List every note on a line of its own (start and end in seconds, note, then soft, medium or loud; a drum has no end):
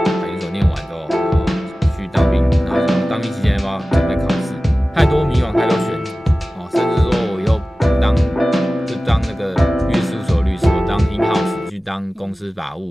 0.00 1.09 F3 medium
0.00 1.10 E4 medium
0.00 1.12 G4 medium
0.00 1.13 A4 loud
0.05 snare loud
0.05 closed hi-hat medium
0.41 closed hi-hat medium
0.62 0.75 F1 medium
0.62 kick medium
0.76 closed hi-hat medium
1.09 2.10 F3 medium
1.09 2.11 E4 medium
1.09 2.11 G4 medium
1.09 closed hi-hat medium
1.13 2.12 A4 medium
1.32 1.45 E1 medium
1.32 kick medium
1.47 snare loud
1.47 closed hi-hat medium
1.82 kick medium
1.82 closed hi-hat medium
2.15 2.49 C2 loud
2.15 2.68 C3 medium
2.15 2.69 B3 medium
2.15 2.69 E4 medium
2.15 kick loud
2.15 closed hi-hat medium
2.20 2.70 D5 medium
2.52 kick medium
2.52 closed hi-hat medium
2.71 3.86 C3 medium
2.71 3.86 B3 medium
2.71 3.87 E4 medium
2.75 3.88 D5 medium
2.88 snare loud
2.88 closed hi-hat medium
3.23 closed hi-hat medium
3.44 3.57 B1 medium
3.44 kick medium
3.58 closed hi-hat medium
3.80 snare soft
3.91 4.92 C3 medium
3.91 4.93 B3 medium
3.91 4.94 E4 medium
3.91 kick loud
3.91 closed hi-hat medium
3.96 4.95 D5 medium
4.15 4.27 G1 medium
4.30 snare loud
4.30 closed hi-hat loud
4.64 4.83 C2 medium
4.64 kick loud
4.64 closed hi-hat medium
4.97 5.31 F1 loud
4.97 5.50 F3 medium
4.97 5.51 E4 medium
4.97 5.51 G4 medium
4.97 kick loud
4.97 closed hi-hat medium
4.97 shaker medium
5.01 5.52 A4 medium
5.34 kick medium
5.34 closed hi-hat medium
5.34 shaker medium
5.53 6.68 F3 medium
5.53 6.69 E4 medium
5.53 6.69 G4 medium
5.58 6.70 A4 loud
5.70 snare loud
5.70 closed hi-hat medium
5.70 shaker medium
6.05 closed hi-hat medium
6.05 shaker soft
6.26 6.39 F1 medium
6.26 kick medium
6.26 shaker soft
6.41 closed hi-hat medium
6.41 shaker medium
6.73 7.74 F3 medium
6.73 7.75 E4 medium
6.73 7.76 G4 medium
6.73 closed hi-hat medium
6.73 shaker medium
6.77 7.77 A4 medium
6.97 7.10 E1 loud
6.97 kick medium
6.97 shaker soft
7.12 snare loud
7.12 closed hi-hat loud
7.12 shaker medium
7.47 kick loud
7.47 closed hi-hat medium
7.47 shaker medium
7.80 8.13 C2 loud
7.80 8.33 C3 medium
7.80 8.33 B3 medium
7.80 8.34 E4 medium
7.80 kick loud
7.80 closed hi-hat medium
7.80 shaker medium
7.84 8.35 D5 medium
8.17 kick medium
8.17 closed hi-hat medium
8.17 shaker medium
8.35 9.50 C3 medium
8.35 9.51 B3 medium
8.35 9.52 E4 medium
8.40 9.52 D5 medium
8.52 snare loud
8.52 closed hi-hat medium
8.52 shaker medium
8.87 closed hi-hat medium
8.87 shaker soft
9.08 9.22 B1 medium
9.08 kick medium
9.08 shaker soft
9.23 closed hi-hat medium
9.23 shaker medium
9.56 10.57 C3 medium
9.56 10.58 B3 medium
9.56 10.59 E4 medium
9.56 kick loud
9.56 closed hi-hat medium
9.56 shaker medium
9.60 10.59 D5 medium
9.79 9.92 G1 loud
9.79 shaker soft
9.94 snare loud
9.94 closed hi-hat loud
9.94 shaker medium
10.29 10.48 C2 medium
10.29 kick loud
10.29 closed hi-hat medium
10.29 shaker medium
10.62 10.96 F1 loud
10.62 11.15 F3 medium
10.62 11.16 E4 medium
10.62 11.16 G4 medium
10.62 kick loud
10.62 closed hi-hat medium
10.62 shaker medium
10.66 11.17 A4 medium
10.99 kick medium
10.99 closed hi-hat medium
10.99 shaker medium
11.18 11.70 F3 medium
11.18 11.70 E4 medium
11.18 11.70 G4 medium
11.22 11.70 A4 loud
11.35 snare loud
11.35 closed hi-hat medium
11.35 shaker medium